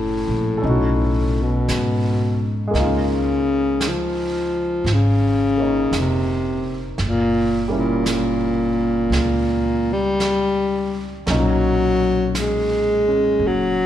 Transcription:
Already playing: upright bass F#1, baritone saxophone A2, grand piano A3 C#4 E4 G#4
0.28 upright bass A#1
0.58 grand piano A4
0.62 upright bass B1, grand piano C#4 D#4, brush sweep
0.69 grand piano F#4
1.43 baritone saxophone B2
1.68 upright bass G#2, brush sweep, snare, hi-hat pedal
2.68 grand piano G#3 A#3
2.74 upright bass C#2, grand piano D#4, brush sweep, snare
2.79 grand piano F4
2.84 baritone saxophone C#3
3.81 brush sweep, snare, hi-hat pedal
3.88 baritone saxophone F3
4.84 upright bass G#1, brush sweep, snare
4.93 baritone saxophone C#3
5.58 grand piano A#3 C#5
5.62 grand piano D#4
5.91 upright bass F1, brush sweep, snare, hi-hat pedal
6.00 baritone saxophone C3
6.98 upright bass F#1, brush sweep, snare
7.07 baritone saxophone A#2
7.68 grand piano G3 A#3 C#4
7.72 grand piano E4
7.79 baritone saxophone A#2
8.06 brush sweep, snare, hi-hat pedal
9.10 upright bass C#2, brush sweep, snare
9.93 baritone saxophone G3
10.20 brush sweep, snare, hi-hat pedal
11.26 upright bass B1, grand piano A#2 F#3 C#4, brush sweep, snare
11.31 baritone saxophone F#3, grand piano D#4
12.35 brush sweep, snare, hi-hat pedal
12.40 baritone saxophone G#3
13.08 grand piano C#4
13.39 upright bass F#1, brush sweep
13.47 baritone saxophone F#3

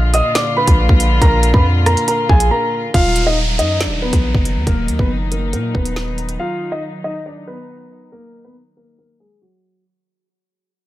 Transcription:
Already playing: 808-style bass A#1, string section A#2 D3 F4
0.14 grand piano D#5 D#6, closed hi-hat
0.35 grand piano D5 D6, snare, closed hi-hat
0.57 grand piano B4 B5
0.67 808-style bass A#1, kick, closed hi-hat
0.89 808-style bass A#1, kick
1.00 closed hi-hat
1.22 808-style bass A#1, grand piano A#4 A#5, kick, closed hi-hat
1.43 closed hi-hat
1.54 808-style bass F2, grand piano B4 B5, kick
1.86 grand piano A#4 A#5, cross-stick, closed hi-hat
1.97 closed hi-hat
2.08 grand piano A#4 A#5, closed hi-hat
2.29 808-style bass A#1, grand piano G#4 G#5, kick
2.40 closed hi-hat
2.51 grand piano A#4 A#5
2.94 808-style bass D#1, string section D#3 F#3 D#4, grand piano F4 F5, kick, closed hi-hat, downlifter
3.16 closed hi-hat
3.27 grand piano D#4 D#5
3.59 808-style bass F#2, grand piano D#4 D#5, closed hi-hat
3.81 grand piano D4 D5, snare, closed hi-hat
3.86 808-style bass D#1
4.02 grand piano B3 B4
4.13 808-style bass A#1, kick, closed hi-hat
4.35 808-style bass F#1, kick
4.45 closed hi-hat
4.56 808-style bass D#2
4.67 808-style bass D#1, grand piano A#3 A#4, kick, closed hi-hat
4.88 808-style bass D#2, closed hi-hat
4.99 808-style bass F#1, grand piano B3 B4, kick
5.32 grand piano A#3 A#4, closed hi-hat
5.53 808-style bass A#2, grand piano A#3 A#4, closed hi-hat
5.75 808-style bass D#1, grand piano B3 B4, kick
5.85 closed hi-hat
5.96 snare
6.18 closed hi-hat
6.29 closed hi-hat
6.39 grand piano F4 F5
6.72 grand piano D#4 D#5
7.04 grand piano D#4 D#5
7.26 grand piano D4 D5
7.47 grand piano B3 B4
8.12 grand piano A#3 A#4
8.44 grand piano B3 B4
8.77 grand piano A#3 A#4
8.98 grand piano A#3 A#4
9.20 grand piano G#3 G#4
9.42 grand piano F#3 F#4

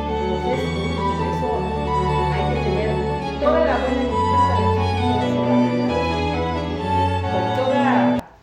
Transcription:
Already playing: cello D2, violin A4
0.08 viola A3, violin F#5
0.20 viola F#3
0.31 viola D3
0.41 viola F#3
0.52 cello E2, viola C#3, violin G4 C#6
0.64 viola E3
0.76 viola G3
0.86 viola C#4
0.97 viola G3, violin B5
1.10 viola E3
1.20 viola C#3, violin A5
1.32 viola E3
1.42 cello D2, viola D3, violin F#4
1.53 viola F#3
1.64 viola A3
1.75 viola D4
1.85 viola A3, violin B5
1.96 viola F#3
2.07 viola D3, violin A5
2.19 viola F#3
2.30 viola A3, violin F#5
2.41 viola D4
2.52 viola A3, violin G#5
2.65 viola F#3
2.76 viola D3, violin A5
2.87 viola F#3
2.98 viola A3
3.10 viola D4
3.21 cello C#2, viola C#4, violin G#4 G#5
3.43 viola B3, violin B4 F#5
3.65 viola C#4, violin G#4 E5
3.87 viola B3, violin B4
4.09 cello F#2, viola A3, violin A4 B5
4.32 viola C#4, violin F#4
4.55 viola A3, violin A4 A5
4.76 viola C#4, violin F#4 G#5
4.98 cello B2, viola B3, violin A4 F#5
5.21 viola D4, violin B4 E5
5.43 viola B3, violin A4 D5
5.66 viola D4, violin B4
5.87 cello E2, viola E4, violin B4 G#5
6.10 viola D4, violin G#4
6.33 viola E4, violin B4 F#5
6.56 viola D4, violin G#4 E5
6.78 cello F#2, viola C#4, violin A4 A5
7.23 cello A2, viola C#4, violin A4 F#5
7.68 cello B2, viola B3, violin A4 E5
7.92 violin D5
8.15 cello E2, violin G#4 C#5

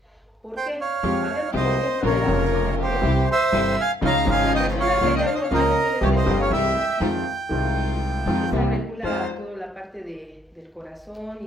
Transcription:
0.57 bandoneon C5 G5
0.81 bandoneon C#5 F5
1.03 upright bass F2, grand piano F2 F3 G#3 C4 G4, string section G#3 F4 G4
1.52 upright bass C2, grand piano C2 C3 F3 G#3 C4 G4, string section G#3 F4 G4, violin C5, bandoneon C5
1.57 bandoneon D#5
2.02 grand piano A#1 A#2 C#3 F3 A#3 F4, upright bass A#1, string section C#4 F4 A#4, bandoneon A#4, violin A#4
2.06 bandoneon C#5
2.25 grand piano F1 F2 C#3 F3 A#3, upright bass F1, string section C#4 F4 A#4
2.30 grand piano F4
2.81 violin G4, bandoneon G4 C5
3.01 grand piano C2 C3 E3 G3 E4, upright bass C2, string section C4 E4 G4
3.31 bandoneon C5 E5, violin C5
3.52 grand piano G1 G2 C3 E3 G3 E4, upright bass G1, string section C4 E4 G4
3.81 bandoneon F5 G#5, violin F5
4.01 grand piano C#2 C#3 F3 G#3 D#4, upright bass C#2, string section C#4 D#4 F4, bandoneon F5
4.06 violin F5, bandoneon A#5
4.25 grand piano G#1 G#2 C#3 F3 G#3 D#4, upright bass G#1, string section C#4 D#4 F4
4.30 bandoneon F5 G#5, violin F5
4.55 bandoneon D#5 G5, violin D#5
4.80 bandoneon C#5 F5, violin C#5
5.01 upright bass C#2, grand piano C#2 C#3 F3 A#3 F4, string section A#3 C#4 F4
5.16 violin D#5, bandoneon G5
5.25 violin C#5, bandoneon F5
5.34 violin C5, bandoneon D#5
5.42 violin C#5, bandoneon F5
5.51 upright bass C#2, grand piano C#2 C#3 F3 A#3 F4, string section A#3 C#4 F4, violin A#4, bandoneon A#4 D#5
6.01 grand piano C2 C3 F3 G3 C4 G4, upright bass C2, string section G3 C4 F4, violin G4, bandoneon G4 C#5
6.16 bandoneon C5 D#5, violin C5
6.26 upright bass G1, grand piano G1 G2 F3 G3 C4 G4, string section G3 C4 F4
6.41 violin C#5, bandoneon C#5 F5
6.50 upright bass C2, grand piano C2 C3 E3 G3 C4 G4, string section G3 C4 E4, bandoneon E5 G5, violin E5
7.00 upright bass F2, grand piano F2 D#3 F3 G#3 C4 F4, string section G#3 D#4 F4
7.49 upright bass C2, grand piano C2 C3 D#3 G#3 C4 F4, string section G#3 D#4 F4
8.26 upright bass F2, grand piano F2 D#3 F3 G#3 C4 F4, string section G#3 D#4 F4
8.52 upright bass C2, grand piano C2 C3 E3 A#3 C4 G4, string section A#3 C4 E4
9.03 upright bass F2, grand piano F2 G#3 D#4 F4, string section G#3 D#4 F4, violin C5, bandoneon F5

